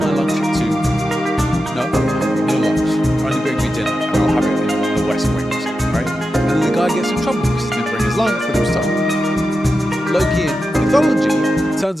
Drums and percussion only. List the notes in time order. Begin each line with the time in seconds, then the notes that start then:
0.01 shaker
0.16 shaker
0.28 shaker
0.43 shaker
0.55 high conga, shaker
0.71 shaker
0.83 low conga, shaker
0.98 shaker
1.11 shaker
1.26 shaker
1.38 low conga, shaker
1.53 high conga, shaker
1.66 shaker
1.79 shaker
1.81 shaker
1.93 low conga, shaker
2.08 shaker
2.21 shaker
2.36 shaker
2.48 shaker
2.63 shaker
2.76 high conga, shaker
2.91 shaker
3.04 low conga, shaker
3.18 shaker
3.31 shaker
3.46 shaker
3.58 low conga, shaker
3.74 shaker
3.87 shaker
4.00 shaker
4.14 low conga, shaker
4.29 high conga, shaker
4.42 shaker
4.56 shaker
4.69 shaker
4.84 shaker
4.97 high conga, shaker
5.11 shaker
5.24 low conga, shaker
5.39 shaker
5.52 shaker
5.67 shaker
5.79 low conga, shaker
5.93 high conga, shaker
6.07 shaker
6.21 shaker
6.34 low conga, shaker
6.49 shaker
6.62 shaker
6.76 shaker
6.89 shaker
7.04 shaker
7.17 high conga, shaker
7.31 shaker
7.44 low conga, shaker
7.59 shaker
7.72 shaker
7.87 shaker
8.00 low conga, shaker
8.14 shaker
8.27 shaker
8.41 shaker
8.54 low conga, shaker
8.69 high conga, shaker
8.82 shaker
8.97 shaker
9.10 shaker
9.24 shaker
9.36 high conga, shaker
9.51 shaker
9.64 low conga, shaker
9.79 shaker
9.91 shaker
10.07 shaker
10.19 low conga, shaker
10.33 high conga, shaker
10.47 shaker
10.61 shaker
10.74 low conga, shaker
10.89 shaker
11.02 shaker
11.17 shaker
11.30 shaker
11.44 shaker
11.57 high conga, shaker
11.71 shaker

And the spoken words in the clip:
my lunch at two. No, I'm not hungry. No lunch. Only bring me dinner, and I'll have it in the West Wing or something, right? Yeah. And then the guy gets in trouble because he didn't bring his lunch, but he was told. Loki in mythology turns